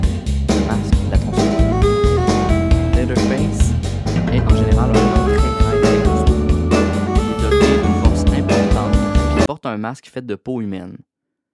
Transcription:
Already playing: F2
0.03 kick, closed hi-hat
0.26 C#2, closed hi-hat
0.48 D2, snare, closed hi-hat
0.70 G1, closed hi-hat
0.92 F#1, kick, closed hi-hat
1.15 G#1, kick, closed hi-hat
1.32 F#4
1.36 E4, snare, closed hi-hat
1.49 snare
1.59 A1, kick, closed hi-hat
1.71 F#4
1.82 G#4, kick, closed hi-hat
2.04 E1, kick, snare, closed hi-hat
2.17 F#4
2.27 F#1, snare, closed hi-hat
2.49 F1 E4, kick, closed hi-hat
2.71 E1, kick, closed hi-hat
2.93 F#1, kick, closed hi-hat
3.15 snare, closed hi-hat
3.37 G#1, closed hi-hat
3.60 E1, kick, closed hi-hat
3.83 F#1, snare, closed hi-hat
4.05 G#1, snare
4.16 high tom
4.27 A#1, mid tom
4.38 floor tom
4.49 A1 A3 C#4 E4 A4 C#5 E5 E6, kick, closed hi-hat
4.72 B1, kick, closed hi-hat
4.94 E4 F#4 A4 C#5, snare, closed hi-hat
5.06 snare
5.16 C#2, kick, closed hi-hat
5.27 G#4
5.38 A4, kick, closed hi-hat
5.60 G#1, kick, closed hi-hat
5.72 G#4
5.82 A1 E4 A4 C#5, snare, closed hi-hat
6.05 D#2 A3 C#4 E4 F#4 A4, kick, closed hi-hat
6.27 D2 F#3 A3 D4 F#4 D5 F#5 D6, kick, closed hi-hat
6.49 E2, kick, closed hi-hat
6.71 F#4 A4 D5, snare, closed hi-hat
6.75 D4
6.93 F#2, closed hi-hat
7.07 F#4
7.15 A4, kick, closed hi-hat
7.39 C#2, closed hi-hat
7.51 G#4
7.60 D2 F#4 A4 D5, snare, closed hi-hat
7.82 F2 F#3 A3 D4 F#4, open hi-hat
8.03 E2 F#3 B3 D4 E4 B4 E5 G#5, kick, closed hi-hat
8.10 G#3
8.27 F#2, kick, closed hi-hat
8.49 B3 E4 G#4 D5, snare, closed hi-hat
8.71 G#2, kick, closed hi-hat
8.86 D4
8.93 kick, closed hi-hat
9.15 D2, kick, snare, closed hi-hat
9.37 E2 E4 G#4 D5, snare, closed hi-hat
9.41 C#4

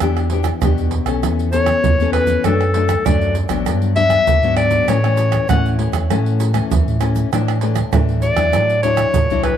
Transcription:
0.00 E2 E3 B3 D4 G4, pandeiro, tamborim, shaker, surdo
0.17 pandeiro, tamborim, shaker
0.30 B3 D4 G4, pandeiro
0.44 pandeiro, tamborim, shaker, surdo
0.61 E2 B2 B3 D4 G4, pandeiro, tamborim, shaker, surdo
0.78 pandeiro, shaker
0.91 pandeiro
1.05 B1 B3 C#4 A4, pandeiro, tamborim, shaker, surdo
1.23 E2 E3, pandeiro, tamborim, shaker, surdo
1.39 pandeiro, shaker
1.52 B3 C#4 A4 C#5, pandeiro, shaker, surdo
1.66 pandeiro, tamborim, shaker, surdo
1.83 E2 E3, pandeiro, shaker, surdo
1.99 E2 B3 C#4 A4, pandeiro, shaker
2.12 B4, pandeiro, tamborim
2.27 pandeiro, shaker, surdo
2.44 F#2 F#3 A3 D4 A4, pandeiro, tamborim, shaker, surdo
2.61 pandeiro, tamborim, shaker
2.74 F#3 A3 D4, pandeiro
2.89 pandeiro, tamborim, shaker, surdo
3.06 F#2 F#3 A3 D4 D5, pandeiro, tamborim, shaker, surdo
3.21 pandeiro, shaker
3.35 pandeiro, shaker
3.49 A1 F#3 B3 D4, pandeiro, tamborim, shaker, surdo
3.66 G2, pandeiro, tamborim, shaker, surdo
3.82 pandeiro, shaker
3.96 F#3 B3 D4 E5, pandeiro, surdo
4.10 pandeiro, tamborim, shaker, surdo
4.27 D2 D3, pandeiro, shaker, surdo
4.42 G#2 F#3 B3 D4, pandeiro, shaker
4.56 D5, pandeiro, tamborim
4.71 pandeiro, shaker, surdo
4.87 A2 E3 A3 C#4 C#5, pandeiro, tamborim, shaker, surdo
5.04 E3 A3 C#4, pandeiro, tamborim, shaker
5.17 pandeiro, shaker
5.32 pandeiro, tamborim, shaker, surdo
5.49 A2 E3 A3 C#4 F#5, pandeiro, tamborim, shaker, surdo
5.66 pandeiro, shaker
5.79 E3 A3 C#4, pandeiro
5.92 E2, pandeiro, tamborim, shaker, surdo
6.09 A2 E3 A3 C#4, pandeiro, tamborim, shaker, surdo
6.26 pandeiro, shaker
6.40 pandeiro, shaker
6.53 E3 A3 C#4, pandeiro, tamborim, shaker, surdo
6.71 E2 E3, pandeiro, shaker, surdo
6.87 A2, pandeiro, shaker
7.01 E3 A3 C#4, pandeiro, tamborim, shaker
7.16 pandeiro, shaker, surdo
7.32 A2 E3 A3 D4, pandeiro, tamborim, shaker, surdo
7.48 pandeiro, tamborim, shaker
7.61 E3 A3 D4, pandeiro
7.76 pandeiro, tamborim, shaker, surdo
7.93 A2 E3 A3 D4, pandeiro, tamborim, shaker, surdo
8.09 pandeiro, shaker
8.22 D5, pandeiro, shaker
8.37 E2 F#3 D4 E4, pandeiro, tamborim, shaker, surdo
8.53 A2, pandeiro, tamborim, shaker, surdo
8.70 pandeiro, shaker
8.82 F#3 D4 E4 C#5, pandeiro, shaker, surdo
8.97 pandeiro, tamborim, shaker, surdo
9.14 A2, pandeiro, shaker, surdo
9.30 C2 F#3 D4 E4, pandeiro, shaker
9.43 B4, pandeiro, tamborim

